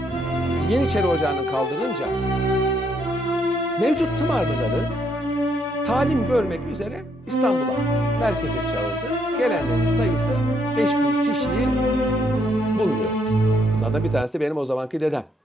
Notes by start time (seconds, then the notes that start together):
0.09 F1 F2 F4 F5
0.57 G4 G5
1.55 A4 A5
1.80 F4 F5
2.04 C2 G4 G5
3.00 F4 F5
3.95 A#1 A#2 E4 E5
4.91 D4 D5
5.85 F1 F2
7.29 C4 C5
7.75 A#1 A#2 D4 D5
8.22 E4 E5
9.11 F4 F5
9.34 D4 D5
9.58 A#1 A#2 E4 E5
10.05 D4 D5
10.29 C4 C5
10.52 D4 D5
11.42 A1 A2 C4 C5
12.36 A3 A4
13.27 A1 A2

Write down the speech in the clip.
Yeniçeri Ocağı'nı kaldırınca mevcut tımarlıları talim görmek üzere İstanbul'a merkeze çağırdı. Gelenlerin sayısı 5000 kişiyi bulmuyordu. Bunlardan bir tanesi benim o zamanki dedem.